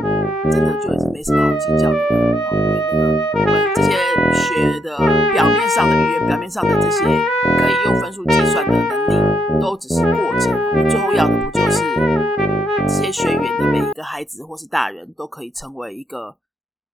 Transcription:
0.02 G#1 G#4
0.23 G4
0.44 D#2 G4
0.55 G#4
0.85 E1
1.27 D2 E5
1.51 D#5
1.68 D#2
1.92 D5
2.09 A#1
2.33 D#5
2.51 G#1
2.91 D#2
3.33 G#1 A#4
3.46 G#4
3.65 G4
3.75 G1 A#4
3.96 B4
4.16 E1
4.57 D2
4.97 D#2 A#4
5.07 G#4
5.29 G4
5.38 A#1 G#4
5.59 A#4
5.79 D#2
6.20 A#1
6.61 G#1 A#4
6.73 G#4
6.96 G4
7.03 D#2 A#4
7.27 B4
7.44 E1
7.85 B1
8.25 D#2 A#4
8.39 G#4
8.60 G4
8.67 A#1 A#4
8.90 G#4
9.07 G#1
9.48 D#2
9.89 E2
9.94 A#4
10.04 G#4
10.12 A#4
10.31 B1 B4
10.44 A#4
10.53 G#4
10.72 D#2 G4
10.83 G4
11.06 G#4
11.13 A#1 G4
11.54 G#1 A#4
11.67 G#4
11.76 A#4
11.95 D#2 B4
12.07 A#4
12.16 G#4
12.37 G#1 G4
12.47 G4
12.66 G#4
12.77 G1 G4
13.18 E1 A#4
13.27 G#4
13.38 A#4
13.58 D2 B4
13.71 A#4
13.80 G#4

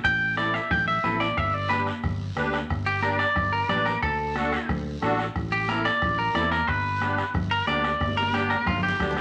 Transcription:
0.04 A1 G5, bombo low, bombo rim, high conga, long guiro
0.37 C4 E4 A4 D5, bombo rim, high conga, short guiro
0.54 E5, bombo rim, short guiro
0.71 A1 G5, bombo low, bombo rim, high conga, low conga, long guiro
0.88 E5
1.03 A1 C4 E4 A4 B4, bombo rim, high conga, low conga, short guiro
1.20 D5, bombo rim, short guiro
1.37 G1 E5, bombo low, bombo rim, high conga, long guiro
1.54 D5
1.69 D4 G4 B4, bombo rim, high conga, short guiro
1.87 bombo rim, short guiro
2.03 G1, bombo low, bombo rim, high conga, low conga, long guiro
2.36 D2 D4 G4 B4, bombo rim, high conga, short guiro
2.53 bombo rim, short guiro
2.70 G1, bombo low, bombo rim, high conga, long guiro
2.86 G4
3.02 D4 G4 A#4 D5, bombo rim, high conga, short guiro
3.19 D5, bombo rim, short guiro
3.36 G1, bombo low, bombo rim, high conga, low conga, long guiro
3.53 A#4
3.69 A1 D4 G4 B4 D5, bombo rim, high conga, low conga, short guiro
3.86 A#4, bombo rim, short guiro
4.02 D2 A4, bombo low, bombo rim, high conga, long guiro
4.35 D4 F#4 A4, bombo rim, high conga, short guiro
4.52 bombo rim, short guiro
4.69 D2, bombo low, bombo rim, high conga, low conga, long guiro
5.01 A1 D4 F#4 A4, bombo rim, high conga, short guiro
5.19 bombo rim, short guiro
5.36 A1, bombo low, bombo rim, high conga, low conga, long guiro
5.52 G4
5.68 C4 E4 A4 A#4, bombo rim, high conga, short guiro
5.85 D5, bombo rim, short guiro
6.02 A1, bombo low, bombo rim, high conga, low conga, long guiro
6.19 A#4
6.34 E2 C4 E4 A4 D5, bombo rim, high conga, short guiro
6.52 A#4, bombo rim, short guiro
6.67 G1 B4, bombo low, bombo rim, high conga, long guiro
7.00 B3 D4 G4, bombo rim, high conga, short guiro
7.18 bombo rim, short guiro
7.34 G1, bombo low, bombo rim, high conga, low conga, long guiro
7.51 A#4
7.67 D2 B3 D4 G4 D5, bombo rim, high conga, short guiro
7.84 bombo rim, short guiro
8.00 G1, bombo low, bombo rim, high conga, long guiro
8.11 high conga
8.17 A#4
8.22 high conga
8.33 B3 D4 G4, bombo rim, high conga, short guiro
8.50 A#4, bombo rim, short guiro
8.55 high conga
8.66 G1 F4, bombo low, bombo rim, low conga, long guiro
8.77 low conga
8.83 G4
8.88 low conga
9.00 D2 B3 D4 G4, bombo low, bombo rim, low conga, short guiro
9.11 low conga
9.17 bombo rim, short guiro

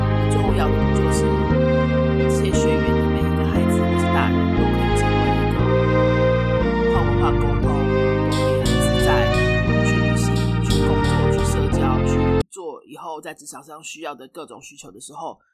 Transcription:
Already playing: G#1 G#2 G#3 C4 D#4 G4 C5 D#5 G5 C6
0.14 G#4
0.46 G1 G#3 C4 D#4 G4 A#4 C5
0.82 C#2
1.16 D2
1.49 D#2 D#3 A#3 C4 D#4 G4 A#4 B4 C5
1.58 C5
2.19 C5
2.51 D2 A#3 C4 D#4 G4 A#4 D#5
2.87 D#2
3.21 E2
3.54 F2 A3 C4 D#4 F4 A4 C5 D#5 F5
4.56 A#1 G#3 A#3 C4 D#4 F4 G#4 A#4 G#5
4.92 G#1
5.25 A1
5.57 A#1 A#2 D#4 F#4 A#4 C5 G5 D#6
5.61 D#4 G4
6.60 A#1 A#2 G#3 A#3 C#4 D4 F4 A#4 F5 D6
6.67 D4
6.95 F#1
7.29 G1
7.61 G#1 G#2 G#3 C4 D#4 G4 C5 G5
7.66 D#4 G4
8.32 C5, tambourine
8.64 A1 C3 A3 C4 D#4 F#4 B4 D5 F#5 A5, tambourine
8.73 C5
8.99 G#1, tambourine
9.33 A1 D#5, tambourine
9.66 A#1 A#2 F#3 A#3 D#4 G4 A#4 D#5 G5 A#5 D#6
9.73 G3
10.36 tambourine
10.69 G1 D#3 G3 A#3 D4 G4 A#4, tambourine
11.04 D#1, tambourine
11.38 E1, tambourine
11.72 F1 A3 C4 D#4 F4 A4 C5 F5 A5

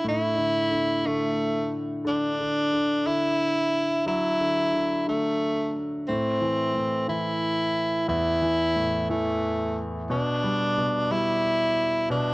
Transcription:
Already playing: D3
0.04 A2
0.09 E4
0.37 D3
0.71 D3
1.04 D3 A3
2.05 D3 D4
2.40 D3
2.72 D3
3.06 D3 E4
4.06 F#3 E4
4.40 D3
4.73 D3
5.07 D3 A3
6.08 A2 C4
6.41 E3
6.75 A2
7.08 E3 E4
8.08 E2 E4
8.42 E3
8.76 A2
9.10 E3 A3
10.10 B2 D4
10.43 G3
10.78 B2
11.11 G3 E4
12.10 B2 D4

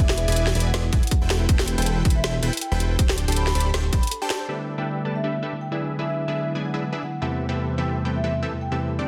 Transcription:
0.00 E1 E4 G#4 B4 D5 G#5
0.09 E5, snare
0.18 B4, closed hi-hat
0.28 E1 E4 G#4 B4 D5 E5 G#5, closed hi-hat
0.32 closed hi-hat
0.36 closed hi-hat
0.47 E4, snare
0.55 E1 E4 G#4 B4 D5 G#5, closed hi-hat
0.60 closed hi-hat
0.66 F#5
0.74 E1 E4 G#4 B4 D5 G#5, snare, closed hi-hat
0.84 E4
0.93 E1 E4 G#4 B4 D5 G#5, kick, closed hi-hat
1.03 E4 F#5, closed hi-hat
1.07 closed hi-hat
1.11 G#4, kick, closed hi-hat
1.22 E1 E4 A4 B4 C5 G5
1.30 A4, snare, closed hi-hat
1.40 E4
1.49 E1 E4 A4 B4 C5 G5, kick, closed hi-hat
1.59 E4, snare
1.68 G4, closed hi-hat
1.78 E1 E4 A4 B4 C5 G5, closed hi-hat
1.82 closed hi-hat
1.86 A4, closed hi-hat
1.97 E4
2.05 E1 E4 A4 B4 C5 B5, kick, closed hi-hat
2.10 closed hi-hat
2.15 E4 E5
2.24 E1 E4 G4 A4 B4 C5 G5, snare, closed hi-hat
2.43 E1 E4 A4 B4 C5 G5, closed hi-hat
2.53 E4, closed hi-hat
2.57 closed hi-hat
2.61 G5, closed hi-hat
2.72 E1 E4 A4 B4 C5 G5
2.80 G4, closed hi-hat
2.99 D1 D4 G4 A4 C5 G5, kick, closed hi-hat
3.09 G4, snare
3.18 closed hi-hat
3.28 D1 D4 G4 A4 C5 G5 A5, closed hi-hat
3.32 closed hi-hat
3.36 A4 B5, closed hi-hat
3.47 B5, snare
3.55 D1 D4 G4 A4 C5 B5, closed hi-hat
3.60 closed hi-hat
3.66 G4
3.74 D1 D4 G4 A4 C5 G5, snare, closed hi-hat
3.84 G4
3.93 D1 D4 G4 A4 C5 G5 B5, kick, closed hi-hat
4.03 closed hi-hat
4.07 closed hi-hat
4.11 A4, closed hi-hat
4.22 D4 G4 A4 C5 G5 A5
4.30 snare, closed hi-hat
4.40 C5
4.48 D3 G3 A3 B3 D4 E4 G4 A4 B4 E5
4.77 D3 G3 A3 B3 D4 E4 G4 A4 B4 E5 G5
5.04 D3 G3 A3 B3 D4 E4 G4 A4 B4 A5
5.16 E5
5.24 D4 G4 A4 B4 E5
5.33 D3 G3 A3 B3 E4
5.43 D4 G4 A4 B4 E5
5.52 D3 G3 A3 B3 E4
5.61 G5
5.71 D3 F#3 G#3 B3 D4 E4 G#4 B4 E5
5.98 D3 F#3 G#3 B3 D4 E4 G#4 B4 E5
6.09 E5
6.27 D3 F#3 G#3 B3 D4 E4 G#4 B4 E5
6.54 D3 F#3 G#3 B3 D4 E4 G#4 B4 G#5
6.66 F#5
6.74 D4 E4 G#4 B4 E5 F#5
6.83 D3 F#3 G#3 B3 E4
6.93 D4 E4 G#4 B4 E5
7.02 D3 F#3 G#3 B3 E4 F#5
7.21 E2 C3 E3 G3 A3 B3 C4 E4 G4 A4 B4 E5
7.48 E2 C3 E3 G3 A3 B3 C4 E4 G4 A4 B4 E5
7.77 E2 C3 E3 G3 A3 B3 C4 E4 G4 A4 B4 E5 G5
8.04 E2 C3 E3 G3 A3 B3 C4 E4 G4 A4 B4 G5
8.16 E5
8.24 E3 C4 G4 A4 B4 E5
8.33 E2 C3 G3 A3 B3 E4
8.43 E3 C4 G4 A4 B4 E5
8.52 E2 C3 G3 A3 B3 E4
8.61 G5
8.71 E2 C3 E3 G3 A3 B3 C4 E4 G4 A4 B4 E5
8.98 D3 G3 A3 C4 D4 E4 G4 A4 D5

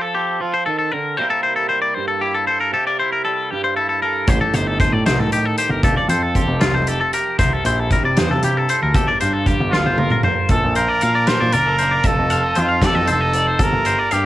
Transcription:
Already playing: F3
0.01 A4
0.14 C4 G4
0.40 F3 F4
0.54 C5
0.66 D#3 A4
0.79 A4
0.92 D3 A#4
1.17 C3 G3 A#3 E4 C5
1.22 A#4
1.30 A4
1.43 E4 C5
1.56 A4
1.69 G3 C5
1.82 D5
1.94 G2 C5
2.08 A4
2.21 E4 G4
2.35 A4
2.47 A4 C5
2.60 A#4
2.73 C3 G4 A4
2.87 A#4 D5
3.00 E4 C5
3.13 A#4
3.25 G3 A4
3.51 G2 G4
3.64 C5
3.76 E4 A4
3.89 A4
4.02 A4 A#4
4.27 A1 A2 G4 C5, kick, closed hi-hat
4.41 A4
4.54 G1 D#4 C5, closed hi-hat
4.67 A4
4.80 A3 C5, kick, closed hi-hat
4.92 A2 D5
5.06 C2 D#3 C5, snare, closed hi-hat
5.19 A2 A4
5.31 A2 D#4 G4, closed hi-hat
5.45 A4
5.58 G4 C5, closed hi-hat
5.69 G1 A#4
5.83 F1 F3 G4 A4, kick, closed hi-hat
5.96 A4 D5
6.08 F2 A4 C5, closed hi-hat
6.23 A4
6.35 C4 G4, kick, closed hi-hat
6.48 F1
6.60 C2 C3 F4, snare, closed hi-hat
6.73 F1 C5
6.87 G4 A4, closed hi-hat
6.99 A4
7.13 G4 A#4, closed hi-hat
7.39 C2 C3 A#4 C5, kick, closed hi-hat
7.53 A4
7.64 A#1 E4 C5, closed hi-hat
7.80 A4
7.91 G3 A#4, kick, closed hi-hat
8.03 C3 D5
8.17 E2 G2 C5, snare, closed hi-hat
8.31 C3 A4
8.43 C3 E4 G4, closed hi-hat
8.57 A4
8.69 A4 C5, closed hi-hat
8.83 D2 A#4
8.94 G1 G2 G4 A4, kick, closed hi-hat
9.07 A#4 D5
9.20 G2 D4 C5, closed hi-hat
9.33 F4 A4
9.46 G3 G4, kick, closed hi-hat
9.61 G1
9.71 D2 D3 F4, snare
9.86 G1 C5
9.98 F4 A#4, high tom
10.10 A#4, mid tom
10.23 A#4 C5, mid tom
10.49 A#1 A#2 A4, kick, closed hi-hat
10.64 A#1
10.75 F3 A#4 C5, closed hi-hat
10.89 D5
11.01 A#2 D4 F5, closed hi-hat
11.15 D5
11.27 G4 A#4 C5, snare, closed hi-hat
11.40 A#2 A#4 D5
11.52 F#1 D4 A#4 D5, closed hi-hat
11.67 F4 A4
11.78 D4 C5, closed hi-hat
11.91 D5
12.04 F1 F3 A4 D#5, kick, closed hi-hat
12.19 F1
12.30 C4 F5, closed hi-hat
12.43 D#5
12.55 F2 D#4 F4 C5, closed hi-hat
12.69 F5
12.82 D#4 D5, kick, snare, closed hi-hat
12.86 A4
12.95 F2 D#5
13.07 F1 D#4 C5, closed hi-hat
13.12 A4
13.21 D#5
13.33 D#4 D5, closed hi-hat
13.47 C5
13.59 G1 G2 A4 A#4, kick, closed hi-hat
13.73 G1
13.85 G3 C5, closed hi-hat
13.99 D5
14.11 G2 A#3 G4 F5, closed hi-hat

